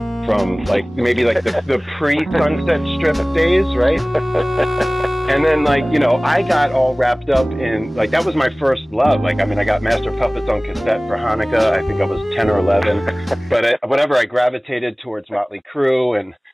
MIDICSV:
0, 0, Header, 1, 5, 480
1, 0, Start_track
1, 0, Tempo, 835655
1, 1325, Time_signature, 4, 2, 24, 8
1, 3249, Tempo, 846262
1, 7726, End_track
2, 0, Start_track
2, 0, Title_t, "Tenor saxophone"
2, 0, Program_c, 0, 66
2, 0, Note_on_c, 0, 58, 70
2, 384, Note_off_c, 0, 58, 0
2, 1352, Note_on_c, 0, 61, 80
2, 2298, Note_on_c, 0, 66, 108
2, 2306, Note_off_c, 0, 61, 0
2, 3255, Note_off_c, 0, 66, 0
2, 3257, Note_on_c, 0, 65, 78
2, 4190, Note_off_c, 0, 65, 0
2, 5674, Note_on_c, 0, 67, 68
2, 6010, Note_on_c, 0, 68, 73
2, 6019, Note_off_c, 0, 67, 0
2, 6148, Note_off_c, 0, 68, 0
2, 6167, Note_on_c, 0, 65, 68
2, 6435, Note_on_c, 0, 62, 47
2, 6443, Note_off_c, 0, 65, 0
2, 6487, Note_on_c, 0, 63, 74
2, 6495, Note_off_c, 0, 62, 0
2, 6638, Note_on_c, 0, 67, 81
2, 6647, Note_off_c, 0, 63, 0
2, 6980, Note_on_c, 0, 68, 85
2, 6988, Note_off_c, 0, 67, 0
2, 7138, Note_on_c, 0, 69, 83
2, 7146, Note_off_c, 0, 68, 0
2, 7591, Note_off_c, 0, 69, 0
2, 7726, End_track
3, 0, Start_track
3, 0, Title_t, "Grand piano"
3, 0, Program_c, 1, 0
3, 0, Control_c, 1, 64, 127
3, 0, Note_on_c, 1, 56, 49
3, 0, Note_on_c, 1, 58, 45
3, 0, Note_on_c, 1, 62, 40
3, 0, Note_on_c, 1, 65, 43
3, 0, Note_on_c, 1, 68, 56
3, 212, Note_off_c, 1, 58, 0
3, 220, Note_on_c, 1, 58, 36
3, 221, Note_on_c, 1, 60, 34
3, 223, Note_off_c, 1, 62, 0
3, 232, Note_on_c, 1, 62, 33
3, 233, Note_on_c, 1, 66, 41
3, 1296, Note_on_c, 1, 54, 56
3, 1308, Note_off_c, 1, 58, 0
3, 1316, Note_on_c, 1, 58, 52
3, 1326, Note_off_c, 1, 60, 0
3, 1328, Note_off_c, 1, 56, 0
3, 1330, Note_off_c, 1, 65, 0
3, 1330, Note_off_c, 1, 68, 0
3, 1330, Note_on_c, 1, 61, 48
3, 1331, Note_off_c, 1, 62, 0
3, 1332, Note_off_c, 1, 66, 0
3, 1333, Control_c, 1, 64, 0
3, 1345, Note_on_c, 1, 77, 50
3, 1363, Note_on_c, 1, 68, 56
3, 1440, Control_c, 1, 64, 127
3, 2523, Note_on_c, 1, 73, 42
3, 2766, Note_on_c, 1, 72, 44
3, 2862, Note_off_c, 1, 73, 0
3, 3016, Note_on_c, 1, 70, 47
3, 3150, Note_off_c, 1, 72, 0
3, 3234, Note_off_c, 1, 54, 0
3, 3245, Note_off_c, 1, 58, 0
3, 3251, Note_off_c, 1, 61, 0
3, 3255, Control_c, 1, 64, 0
3, 3258, Note_on_c, 1, 53, 44
3, 3259, Note_off_c, 1, 68, 0
3, 3259, Note_off_c, 1, 77, 0
3, 3259, Note_on_c, 1, 60, 40
3, 3261, Note_on_c, 1, 58, 42
3, 3262, Note_on_c, 1, 61, 48
3, 3267, Note_on_c, 1, 68, 53
3, 3350, Note_off_c, 1, 70, 0
3, 3352, Control_c, 1, 64, 127
3, 4200, Note_off_c, 1, 58, 0
3, 4201, Note_on_c, 1, 52, 46
3, 4207, Note_off_c, 1, 61, 0
3, 4209, Note_on_c, 1, 58, 46
3, 4213, Note_off_c, 1, 53, 0
3, 4214, Note_off_c, 1, 60, 0
3, 4214, Control_c, 1, 64, 0
3, 4215, Note_on_c, 1, 61, 45
3, 4218, Note_off_c, 1, 68, 0
3, 4223, Note_on_c, 1, 63, 43
3, 4230, Note_on_c, 1, 67, 56
3, 4322, Control_c, 1, 64, 127
3, 5162, Note_on_c, 1, 56, 48
3, 5166, Note_off_c, 1, 58, 0
3, 5171, Note_off_c, 1, 52, 0
3, 5174, Note_on_c, 1, 58, 50
3, 5175, Note_on_c, 1, 60, 49
3, 5176, Note_off_c, 1, 63, 0
3, 5178, Note_off_c, 1, 61, 0
3, 5181, Control_c, 1, 64, 0
3, 5185, Note_off_c, 1, 67, 0
3, 5185, Note_on_c, 1, 63, 42
3, 5193, Note_on_c, 1, 79, 63
3, 5279, Control_c, 1, 64, 127
3, 6131, Note_off_c, 1, 60, 0
3, 6140, Note_on_c, 1, 60, 36
3, 6144, Note_on_c, 1, 74, 35
3, 6157, Note_on_c, 1, 70, 42
3, 7088, Note_off_c, 1, 56, 0
3, 7093, Note_off_c, 1, 58, 0
3, 7093, Note_off_c, 1, 60, 0
3, 7096, Note_on_c, 1, 53, 49
3, 7097, Note_off_c, 1, 63, 0
3, 7097, Note_off_c, 1, 74, 0
3, 7097, Note_on_c, 1, 57, 43
3, 7101, Control_c, 1, 64, 0
3, 7102, Note_on_c, 1, 60, 45
3, 7103, Note_off_c, 1, 79, 0
3, 7104, Note_off_c, 1, 70, 0
3, 7105, Note_on_c, 1, 63, 45
3, 7105, Note_on_c, 1, 66, 55
3, 7199, Control_c, 1, 64, 127
3, 7726, Note_off_c, 1, 53, 0
3, 7726, Note_off_c, 1, 57, 0
3, 7726, Note_off_c, 1, 60, 0
3, 7726, Note_off_c, 1, 63, 0
3, 7726, Note_off_c, 1, 66, 0
3, 7726, End_track
4, 0, Start_track
4, 0, Title_t, "Upright bass"
4, 0, Program_c, 2, 32
4, 0, Note_on_c, 2, 34, 84
4, 345, Note_off_c, 2, 34, 0
4, 365, Note_on_c, 2, 41, 75
4, 1301, Note_off_c, 2, 41, 0
4, 1325, Note_on_c, 2, 39, 78
4, 1783, Note_off_c, 2, 39, 0
4, 1805, Note_on_c, 2, 37, 76
4, 2262, Note_off_c, 2, 37, 0
4, 2276, Note_on_c, 2, 34, 82
4, 3221, Note_off_c, 2, 34, 0
4, 3248, Note_on_c, 2, 34, 80
4, 4185, Note_off_c, 2, 34, 0
4, 4207, Note_on_c, 2, 39, 72
4, 5151, Note_off_c, 2, 39, 0
4, 5178, Note_on_c, 2, 32, 77
4, 6116, Note_off_c, 2, 32, 0
4, 6134, Note_on_c, 2, 39, 66
4, 6751, Note_off_c, 2, 39, 0
4, 6772, Note_on_c, 2, 43, 55
4, 6922, Note_off_c, 2, 43, 0
4, 6934, Note_on_c, 2, 42, 62
4, 7082, Note_off_c, 2, 42, 0
4, 7090, Note_on_c, 2, 41, 73
4, 7726, Note_off_c, 2, 41, 0
4, 7726, End_track
5, 0, Start_track
5, 0, Title_t, "Drums"
5, 214, Note_on_c, 9, 38, 24
5, 272, Note_off_c, 9, 38, 0
5, 376, Note_on_c, 9, 25, 38
5, 376, Note_on_c, 9, 38, 30
5, 433, Note_off_c, 9, 38, 0
5, 843, Note_on_c, 9, 38, 40
5, 843, Note_on_c, 9, 44, 46
5, 900, Note_off_c, 9, 38, 0
5, 900, Note_off_c, 9, 44, 0
5, 1320, Note_off_c, 9, 25, 0
5, 1320, Note_on_c, 9, 25, 37
5, 1803, Note_on_c, 9, 38, 46
5, 1803, Note_on_c, 9, 44, 59
5, 1860, Note_off_c, 9, 38, 0
5, 1860, Note_off_c, 9, 44, 0
5, 2282, Note_off_c, 9, 25, 0
5, 2282, Note_on_c, 9, 25, 31
5, 2282, Note_on_c, 9, 38, 29
5, 2340, Note_off_c, 9, 38, 0
5, 2760, Note_on_c, 9, 38, 41
5, 2760, Note_on_c, 9, 44, 54
5, 2817, Note_off_c, 9, 38, 0
5, 2817, Note_off_c, 9, 44, 0
5, 3246, Note_off_c, 9, 25, 0
5, 3246, Note_on_c, 9, 25, 29
5, 3246, Note_on_c, 9, 38, 26
5, 3303, Note_off_c, 9, 38, 0
5, 3725, Note_on_c, 9, 38, 45
5, 3725, Note_on_c, 9, 44, 59
5, 3782, Note_off_c, 9, 38, 0
5, 3782, Note_off_c, 9, 44, 0
5, 4211, Note_off_c, 9, 25, 0
5, 4211, Note_on_c, 9, 25, 34
5, 4211, Note_on_c, 9, 38, 30
5, 4267, Note_off_c, 9, 38, 0
5, 4688, Note_on_c, 9, 38, 35
5, 4688, Note_on_c, 9, 44, 47
5, 4745, Note_off_c, 9, 38, 0
5, 4745, Note_off_c, 9, 44, 0
5, 5174, Note_off_c, 9, 25, 0
5, 5174, Note_on_c, 9, 25, 38
5, 5658, Note_on_c, 9, 38, 43
5, 5658, Note_on_c, 9, 44, 53
5, 5715, Note_off_c, 9, 38, 0
5, 5715, Note_off_c, 9, 44, 0
5, 6138, Note_off_c, 9, 25, 0
5, 6138, Note_on_c, 9, 25, 34
5, 6138, Note_on_c, 9, 38, 29
5, 6195, Note_off_c, 9, 38, 0
5, 6616, Note_on_c, 9, 38, 41
5, 6616, Note_on_c, 9, 44, 52
5, 6673, Note_off_c, 9, 38, 0
5, 6673, Note_off_c, 9, 44, 0
5, 7091, Note_off_c, 9, 25, 0
5, 7091, Note_on_c, 9, 25, 32
5, 7566, Note_on_c, 9, 38, 45
5, 7566, Note_on_c, 9, 44, 50
5, 7623, Note_off_c, 9, 38, 0
5, 7623, Note_off_c, 9, 44, 0
5, 7726, Note_off_c, 9, 25, 0
5, 7726, End_track
0, 0, End_of_file